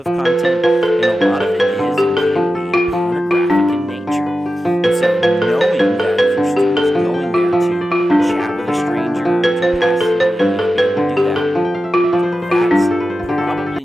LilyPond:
<<
  \new Staff \with { instrumentName = "Balafon" } { \time 12/8 \key f \lydian \tempo 4. = 104 r8 b'8 c''8 b'8 a'8 c''8 b'8 a'8 b'4 g'8 a'8~ | a'4 f'4. f'8 d'2~ d'8 r8 | r8 b'8 c''8 b'8 a'8 c''8 b'8 a'8 b'4 g'8 a'8~ | a'4 f'4. f'8 d'2~ d'8 r8 |
r8 b'8 c''8 b'8 a'8 c''8 b'8 a'8 b'4 g'8 a'8~ | a'4 f'4. f'8 d'2~ d'8 r8 | }
  \new Staff \with { instrumentName = "Kora" } { \time 12/8 \key f \lydian << { r8 a'8 f'4 c''4. d''8 c'4 b'8 g'8~ | g'8 a'8 f'4 c''8 b'4 d''8 c''4 b'8 g'8~ | g'8 a'8 f'4 c''8 b'4 d''8 c'4 b'8 g'8~ | g'8 r1 r4. |
r8 a'8 f'4 c''8 b'4 d''8 c'4 b'8 g'8~ | g'8 r1 r4. | } \\ { r1. | r1. | r1. | r16 a''16 g''16 f''16 e''16 f''16 e''16 d''16 c''16 d''16 e''16 d''16 c''16 b'16 a'16 g'16 a'16 b'16 a'16 g'16 f'16 e'16 d'16 c'16~ |
c'16 r1 r4. r16 | r16 g''16 f''16 e''16 d''16 e''16 d''16 c''16 b'16 c''16 b'16 a'16 f'16 g'16 a'16 b'16 c''16 f'16 g'16 a'16 b'16 g'16 a'8 | } >> }
  \new Staff \with { instrumentName = "Kora" } { \clef bass \time 12/8 \key f \lydian f4 r8 f4 r8 g,4 r8 d4 r8 | f4 r8 f4 r8 g,4 r8 d4 r8 | f4 r8 f4 r8 g,4 r8 d4 r8 | f4 r8 f4 r8 g,4 r8 d4 r8 |
f4 r8 f4 r8 g,4 r8 d4 r8 | f4 r8 f4 r8 g,4 r8 d4 r8 | }
>>